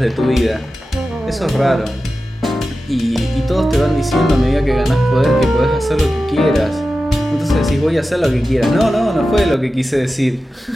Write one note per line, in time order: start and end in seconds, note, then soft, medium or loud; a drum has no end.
0.00 0.34 D#2 medium
0.18 0.34 D#3 medium
0.18 0.35 A#3 medium
0.18 0.35 C4 medium
0.18 0.35 D4 medium
0.18 0.35 G4 medium
0.36 0.72 D2 medium
0.36 kick soft
0.36 hi-hat pedal medium
0.36 ride medium
0.74 muted upright bass stroke soft
0.74 ride soft
0.92 1.10 F2 medium
0.92 1.09 C4 medium
0.92 kick soft
0.92 ride medium
1.08 1.29 D#2 medium
1.08 1.22 A#3 medium
1.21 1.39 A3 medium
1.29 1.47 C2 medium
1.37 1.52 G3 medium
1.48 2.03 C2 medium
1.48 1.63 A3 medium
1.48 kick soft
1.48 hi-hat pedal soft
1.48 ride medium
1.64 1.77 F3 medium
1.86 ride soft
2.04 2.59 A1 medium
2.04 kick soft
2.04 ride medium
2.43 2.59 G3 medium
2.43 2.59 A3 medium
2.43 2.60 C4 medium
2.43 2.60 D#4 medium
2.43 2.60 F4 medium
2.43 snare medium
2.61 3.16 F1 medium
2.61 kick soft
2.61 hi-hat pedal soft
2.61 ride medium
2.99 ride soft
3.17 3.72 A#1 medium
3.17 3.56 C4 medium
3.17 kick soft
3.17 ride medium
3.55 3.77 D#4 medium
3.73 4.28 G#1 medium
3.73 4.12 F4 medium
3.73 kick soft
3.73 hi-hat pedal soft
3.73 ride medium
4.11 4.28 F3 medium
4.11 4.28 G3 medium
4.11 4.28 B3 medium
4.11 4.28 D4 medium
4.11 4.29 F4 medium
4.11 4.32 F#4 loud
4.11 ride soft
4.29 4.84 G1 medium
4.29 4.67 G4 medium
4.29 kick soft
4.29 ride medium
4.67 4.89 G#4 medium
4.85 5.41 B1 medium
4.85 5.26 B4 medium
4.85 kick soft
4.85 hi-hat pedal medium
4.85 ride medium
5.24 5.41 D#3 medium
5.24 5.41 G3 medium
5.24 5.41 A#3 medium
5.24 5.41 C4 medium
5.24 5.41 D4 medium
5.24 5.45 C5 loud
5.24 ride soft
5.42 5.97 C2 medium
5.42 5.82 A#4 loud
5.42 kick soft
5.42 ride medium
5.81 6.02 A4 medium
5.98 6.53 D#2 medium
5.98 6.36 G4 medium
5.98 kick soft
5.98 hi-hat pedal medium
5.98 ride medium
6.36 6.53 D#3 medium
6.36 6.53 G3 medium
6.36 6.54 A3 medium
6.36 6.54 C4 medium
6.36 6.54 D4 medium
6.36 6.57 D#4 medium
6.55 7.10 F2 medium
6.55 8.25 D4 medium
6.55 kick soft
6.55 ride medium
7.11 7.66 A2 medium
7.11 kick soft
7.11 hi-hat pedal medium
7.11 ride medium
7.49 7.66 F3 medium
7.49 7.66 G#3 medium
7.49 7.66 A#3 medium
7.49 7.66 C4 medium
7.49 7.67 D4 medium
7.49 kick medium
7.49 ride soft
7.68 8.23 F2 medium
7.68 kick soft
7.68 ride medium
8.24 8.60 A#1 medium
8.24 kick soft
8.24 hi-hat pedal medium
8.24 ride medium
8.43 snare soft
8.62 8.79 F3 medium
8.62 8.79 G#3 medium
8.62 8.79 A#3 medium
8.62 8.79 C4 medium
8.62 8.84 D4 medium
8.62 8.80 D4 medium
8.62 muted upright bass stroke soft
8.62 snare soft
8.62 ride soft
8.81 9.36 C2 medium
8.81 9.54 F4 medium
8.81 kick soft
8.81 ride medium
9.19 9.36 F3 medium
9.19 9.36 G#3 medium
9.19 9.36 A#3 medium
9.19 9.36 C4 medium
9.19 9.36 D4 medium
9.37 9.54 D2 medium
9.37 kick soft
9.37 hi-hat pedal medium
9.37 ride medium